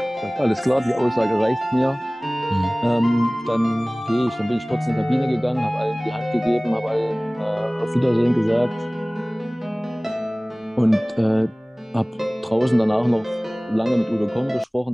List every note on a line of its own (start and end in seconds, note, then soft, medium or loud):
0.00 2.01 F3 medium
0.00 0.17 C5 medium
0.00 0.58 G5 loud
0.17 0.49 F5 medium
0.36 0.69 C5 medium
0.56 0.91 F4 medium
0.56 1.00 F5 loud
0.77 1.11 C4 medium
0.98 1.32 F4 medium
0.98 2.20 A5 loud
1.21 1.40 F5 medium
1.40 1.61 G5 medium
1.61 1.94 F5 medium
1.81 2.14 F4 medium
2.01 2.22 C4 medium
2.21 4.66 D3 medium
2.21 3.05 A#5 loud
2.43 2.75 A#4 medium
2.63 2.96 F5 medium
2.85 3.17 A#4 medium
3.03 3.38 F4 medium
3.03 3.48 C6 loud
3.25 3.58 A#3 medium
3.45 3.78 F4 medium
3.45 4.29 D6 loud
3.65 3.86 F5 medium
3.87 4.07 G5 medium
4.08 4.41 F5 medium
4.27 4.61 F4 medium
4.27 4.69 F5 loud
4.47 4.69 A#3 medium
4.68 7.29 D#3 medium
4.68 5.30 F#5 loud
4.89 5.25 A4 medium
5.12 5.47 C5 medium
5.34 5.69 A4 medium
5.55 5.90 C4 medium
5.55 6.01 G#5 loud
5.76 6.12 A3 medium
5.98 6.34 C4 medium
5.98 6.90 F#5 medium
6.21 6.56 C5 medium
6.42 6.65 D#5 medium
6.65 7.01 C5 medium
6.87 7.24 C4 medium
6.87 7.34 A4 medium
7.11 7.34 A3 medium
7.35 10.03 E3 medium
7.35 9.59 B4 medium
7.57 7.94 G#4 medium
7.79 8.17 B3 medium
8.02 8.39 G#4 medium
8.25 8.62 B3 medium
8.47 8.85 G#3 medium
8.71 9.08 B3 medium
8.93 9.30 G#3 medium
9.16 9.39 A3 soft
9.40 9.76 B3 medium
9.61 9.98 G#3 medium
9.84 10.06 B3 medium
10.05 10.93 A2 medium
10.05 10.89 E5 loud
10.50 10.92 A3 medium
10.93 11.32 A3 soft
10.93 11.33 C4 medium
10.93 12.15 D5 medium
11.36 12.57 C3 medium
11.77 12.18 A3 medium
12.19 12.57 A3 medium
12.19 12.58 E4 medium
12.19 12.60 C5 medium
12.61 14.64 F3 medium
12.61 13.21 A4 medium
13.03 13.70 A3 medium
13.24 13.44 C5 medium
13.44 14.11 F4 medium
13.44 13.85 B4 medium
13.86 14.53 A3 medium
13.86 14.46 C5 medium
14.28 14.64 F4 medium
14.49 14.64 E5 medium